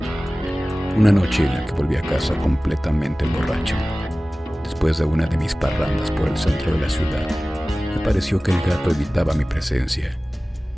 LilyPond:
<<
  \new Staff \with { instrumentName = "Transistor combo organ" } { \time 4/4 \key e \lydian \tempo 4 = 74 << { b'8 cis''4 b'2~ b'8~ | b'2. dis''4~ | dis''1 | } \\ { <e' gis'>8 <fis cis'>4 <e' gis'>2~ <e' gis'>8~ | <e' gis'>2. <gis dis'>4 | <cis' e'>8 <ais dis'>4 <e cis'>2~ <e cis'>8 | } >> }
  \new Staff \with { instrumentName = "Overdriven electric guitar" } { \clef bass \time 4/4 \key e \lydian <e, b, e>8 <fis, cis fis>4 <b, fis b>8 <e, b,>8 <e, b, e>8 r4 | <e, b, e>8 <a, e a>8 <e, b,>8 <e, b,>8 r8 <e, b,>8 <gis, dis gis>4 | <cis gis cis'>8 <dis ais dis'>4 <gis dis' gis'>8 <cis gis>8 <cis gis cis'>8 r4 | }
  \new Staff \with { instrumentName = "Bass clarinet" } { \clef bass \time 4/4 \key e \lydian e,8 fis,4 b,,8 e,8 e,8 r4 | e,8 a,8 e,8 e,8 r8 e,8 gis,4 | cis,8 dis,4 gis,8 cis,8 cis,8 r4 | }
  \new DrumStaff \with { instrumentName = "Drums" } \drummode { \time 4/4 r4 r4 r4 r4 | r4 r4 r4 r4 | <hh bd>8 <hh bd>8 <hh sn>8 <hh bd>8 <hh bd>8 hh16 hh16 <hh sn>8 hh8 | }
>>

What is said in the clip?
Una noche en la que volví a casa completamente borracho, después de una de mis parrandas por el centro de la ciudad, me pareció que el gato evitaba mi presencia.